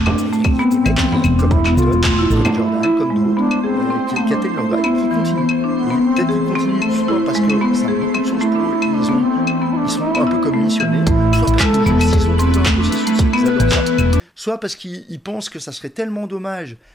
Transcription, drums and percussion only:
0.06 frame drum, claves
0.18 shaker
0.33 shaker
0.44 kick, claves, shaker
0.71 shaker
0.86 claves, shaker
0.98 kick, clap, shaker
1.12 frame drum
1.24 claves, shaker
1.39 shaker
1.51 kick, shaker
1.66 clap, claves
1.78 shaker
1.92 shaker
2.04 kick, clap, claves, shaker
2.31 shaker
2.45 frame drum, claves, shaker
2.83 claves
3.51 claves
4.16 claves
4.84 claves
5.49 claves
6.16 claves
6.82 claves
7.50 claves
8.15 claves
8.82 claves
9.47 claves
10.15 claves
10.80 claves
11.07 kick, closed hi-hat, shaker
11.33 claves, shaker
11.47 closed hi-hat, shaker
11.59 kick, clap, closed hi-hat
11.74 closed hi-hat
11.86 shaker
12.01 closed hi-hat, claves, shaker
12.13 kick, closed hi-hat, shaker
12.40 closed hi-hat, shaker
12.54 closed hi-hat, shaker
12.66 kick, clap, claves, shaker
12.92 closed hi-hat, shaker
13.07 closed hi-hat, shaker
13.19 kick, closed hi-hat, shaker
13.33 claves
13.46 shaker
13.60 closed hi-hat, shaker
13.72 kick, clap, closed hi-hat, shaker
13.86 closed hi-hat
13.98 claves, shaker
14.13 closed hi-hat, shaker

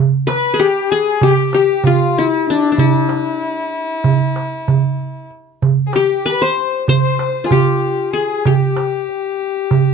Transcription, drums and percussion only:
0.28 darbuka tek
0.59 darbuka ka
1.21 darbuka dum
1.53 darbuka tek
1.84 darbuka dum
2.16 darbuka ka
2.47 darbuka ka
2.78 darbuka dum
3.09 darbuka tek
3.41 darbuka ka
4.04 darbuka dum
4.36 darbuka tek
4.68 darbuka dum
4.99 darbuka ka
5.31 darbuka ka
5.62 darbuka dum
5.93 darbuka tek
6.25 darbuka ka
6.88 darbuka dum
7.19 darbuka tek
7.51 darbuka dum
7.83 darbuka ka
8.14 darbuka ka
8.45 darbuka dum
8.77 darbuka tek
9.09 darbuka ka
9.71 darbuka dum

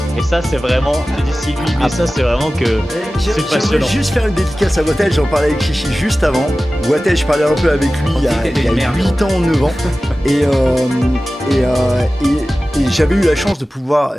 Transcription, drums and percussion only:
0.09 shaker
0.20 kick, shaker
0.44 kick, open hi-hat, high conga, low conga, shaker
0.58 shaker
0.69 kick, snare, shaker
0.93 open hi-hat, shaker
1.07 high bongo, high conga, shaker
1.18 kick, shaker
1.32 high bongo
1.43 kick, open hi-hat, shaker
1.56 shaker
1.67 kick, snare, shaker
1.80 high conga
1.92 open hi-hat, shaker
2.06 shaker
2.16 kick, snare, shaker
2.40 open hi-hat, high bongo, high conga, low conga, shaker
2.54 high bongo, shaker
2.65 kick, snare, shaker
2.90 open hi-hat, high bongo, shaker
3.04 high conga, shaker
3.15 kick, shaker
3.27 high bongo
3.39 open hi-hat, shaker
3.53 shaker
3.63 kick, snare, shaker
3.78 high conga
3.88 open hi-hat, shaker
4.02 shaker
4.13 kick, shaker
4.37 kick, open hi-hat, high conga, low conga, shaker
4.52 shaker
4.62 kick, snare, shaker
4.87 open hi-hat, shaker
5.00 high bongo, high conga, shaker
5.11 kick, shaker
5.25 high bongo
5.36 kick, open hi-hat, shaker
5.50 shaker
5.60 kick, snare, shaker
5.74 high conga
5.85 open hi-hat, shaker
5.99 shaker
6.09 kick, snare, shaker
6.34 open hi-hat, high bongo, high conga, low conga, shaker
6.48 high bongo, shaker
6.59 kick, snare, shaker
6.83 open hi-hat, high bongo, shaker
6.97 high conga, shaker
7.08 kick, shaker
7.21 high bongo
7.33 open hi-hat, shaker
7.46 shaker
7.57 kick, snare, shaker
7.71 high conga
7.82 open hi-hat, shaker
7.96 shaker
8.07 kick, shaker
8.31 kick, open hi-hat, high conga, low conga, shaker
8.45 shaker
8.55 kick, snare, shaker
8.80 open hi-hat, shaker
8.94 high bongo, high conga, shaker
9.05 kick, shaker
9.19 high bongo
9.29 kick, open hi-hat, shaker
9.43 shaker
9.54 kick, snare, shaker
9.67 high conga
9.79 open hi-hat, shaker
9.93 shaker
10.03 kick, snare, shaker
10.28 open hi-hat, high bongo, high conga, low conga, shaker
10.41 high bongo, shaker
10.52 kick, snare, shaker
10.77 open hi-hat, high bongo, shaker
10.90 high conga, shaker
11.02 kick, shaker
11.15 high bongo
11.26 open hi-hat, shaker
11.40 shaker
11.51 kick, snare, shaker
11.64 high conga
11.75 open hi-hat, shaker
11.89 shaker
12.00 kick, shaker
12.24 kick, open hi-hat, high conga, low conga, shaker
12.38 shaker
12.49 kick, snare, shaker
12.74 open hi-hat, shaker
12.87 high bongo, high conga, shaker
12.98 kick, shaker
13.12 high bongo
13.23 kick, open hi-hat, shaker
13.36 shaker
13.47 kick, snare, shaker

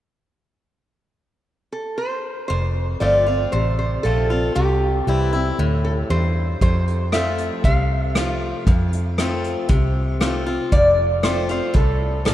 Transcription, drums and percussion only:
6.61 kick, closed hi-hat
6.87 closed hi-hat
7.12 cross-stick, closed hi-hat
7.38 closed hi-hat
7.64 kick, closed hi-hat
8.15 cross-stick, closed hi-hat
8.66 kick, closed hi-hat
8.92 closed hi-hat
9.18 cross-stick, closed hi-hat
9.44 closed hi-hat
9.69 kick, closed hi-hat
10.21 cross-stick, closed hi-hat
10.72 kick, closed hi-hat
11.23 cross-stick, closed hi-hat
11.49 closed hi-hat
11.75 kick, closed hi-hat
12.26 cross-stick, closed hi-hat

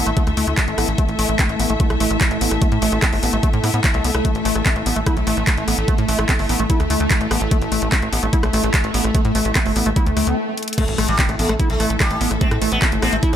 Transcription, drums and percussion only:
0.07 closed hi-hat
0.17 kick, closed hi-hat
0.27 cross-stick, closed hi-hat
0.37 open hi-hat
0.47 closed hi-hat
0.58 kick, clap, closed hi-hat
0.68 closed hi-hat
0.78 cross-stick, open hi-hat
0.88 closed hi-hat
0.98 kick, closed hi-hat
1.09 closed hi-hat
1.19 open hi-hat
1.39 kick, cross-stick, clap, closed hi-hat
1.49 closed hi-hat
1.60 open hi-hat
1.70 closed hi-hat
1.80 kick, closed hi-hat
1.90 cross-stick, closed hi-hat
2.00 open hi-hat
2.11 closed hi-hat
2.21 kick, clap, closed hi-hat
2.31 closed hi-hat
2.41 open hi-hat
2.51 cross-stick, closed hi-hat
2.62 kick, closed hi-hat
2.72 closed hi-hat
2.82 open hi-hat
2.92 closed hi-hat
3.02 kick, cross-stick, clap, closed hi-hat
3.13 open hi-hat
3.23 open hi-hat
3.33 closed hi-hat
3.43 kick, closed hi-hat
3.53 closed hi-hat
3.64 cross-stick, open hi-hat
3.74 closed hi-hat
3.84 kick, clap, closed hi-hat
3.94 closed hi-hat
4.04 open hi-hat
4.15 cross-stick, closed hi-hat
4.25 kick, closed hi-hat
4.35 closed hi-hat
4.45 open hi-hat
4.55 cross-stick, closed hi-hat
4.66 kick, clap, closed hi-hat
4.76 closed hi-hat
4.86 open hi-hat
4.96 closed hi-hat
5.06 kick, cross-stick, closed hi-hat
5.17 closed hi-hat
5.27 open hi-hat
5.37 closed hi-hat
5.47 kick, clap, closed hi-hat
5.58 closed hi-hat
5.68 cross-stick, open hi-hat
5.78 closed hi-hat
5.88 kick, closed hi-hat
5.98 closed hi-hat
6.08 open hi-hat
6.19 cross-stick
6.29 kick, clap, closed hi-hat
6.39 open hi-hat
6.49 open hi-hat
6.60 closed hi-hat
6.70 kick, closed hi-hat
6.80 cross-stick, closed hi-hat
6.90 open hi-hat
7.00 closed hi-hat
7.11 kick, clap, closed hi-hat
7.21 closed hi-hat
7.31 cross-stick, open hi-hat
7.41 closed hi-hat
7.51 kick, closed hi-hat
7.62 closed hi-hat
7.72 open hi-hat
7.82 closed hi-hat
7.92 kick, cross-stick, clap, closed hi-hat
8.02 closed hi-hat
8.13 open hi-hat
8.23 closed hi-hat
8.33 kick, closed hi-hat
8.43 cross-stick, closed hi-hat
8.53 open hi-hat
8.64 closed hi-hat
8.74 kick, clap, closed hi-hat
8.84 closed hi-hat
8.94 open hi-hat
9.04 cross-stick
9.15 kick, closed hi-hat
9.25 closed hi-hat
9.35 open hi-hat
9.45 closed hi-hat
9.55 kick, cross-stick, clap, closed hi-hat
9.66 open hi-hat
9.76 open hi-hat
9.86 closed hi-hat
9.96 kick, closed hi-hat
10.06 closed hi-hat
10.17 cross-stick, open hi-hat
10.27 closed hi-hat
10.57 closed hi-hat
10.63 closed hi-hat
10.68 closed hi-hat
10.73 closed hi-hat
10.78 kick, cross-stick, closed hi-hat, crash
10.88 closed hi-hat
10.98 cross-stick, open hi-hat
11.09 closed hi-hat
11.19 kick, clap, closed hi-hat
11.29 cross-stick, closed hi-hat
11.39 open hi-hat
11.49 cross-stick, closed hi-hat
11.60 kick, closed hi-hat
11.70 closed hi-hat
11.80 cross-stick, open hi-hat
11.90 closed hi-hat
12.00 kick, cross-stick, clap, closed hi-hat
12.11 closed hi-hat
12.21 open hi-hat
12.31 cross-stick, closed hi-hat
12.41 kick, closed hi-hat
12.51 cross-stick, closed hi-hat
12.62 open hi-hat
12.72 closed hi-hat
12.82 kick, cross-stick, clap, closed hi-hat
12.92 closed hi-hat
13.02 cross-stick, open hi-hat
13.13 closed hi-hat
13.23 kick, closed hi-hat

